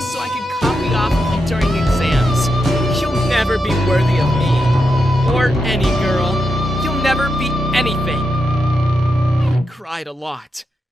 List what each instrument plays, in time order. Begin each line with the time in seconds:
Already playing: lead electric guitar B4
0.13 open hi-hat
0.61 picked electric bass B0, distorted electric guitar B1, lead electric guitar B4, snare, open hi-hat
0.86 picked electric bass B0, distorted electric guitar B1
1.11 picked electric bass E1, distorted electric guitar E2, kick, open hi-hat
1.61 lead electric guitar E5, kick, open hi-hat
1.87 picked electric bass F1, distorted electric guitar F2, kick
2.12 picked electric bass B0, distorted electric guitar B1, kick, open hi-hat
2.31 lead electric guitar D5
2.63 lead electric guitar D5, snare, open hi-hat
2.89 picked electric bass B0, distorted electric guitar B1
3.15 picked electric bass B0, distorted electric guitar B1, open hi-hat
3.68 picked electric bass G1, distorted electric guitar G2, lead electric guitar B4, snare
3.94 picked electric bass B0, distorted electric guitar B1
4.20 picked electric bass D1, distorted electric guitar D2, high tom
4.47 picked electric bass B0, distorted electric guitar B1, high tom
4.73 picked electric bass C1, distorted electric guitar C2, mid tom
5.28 picked electric bass B0, distorted electric guitar B1, floor tom
5.55 picked electric bass C1, distorted electric guitar C2, floor tom
5.82 picked electric bass B0, distorted electric guitar B1 F#2, lead electric guitar D5, kick, splash
5.86 distorted electric guitar B2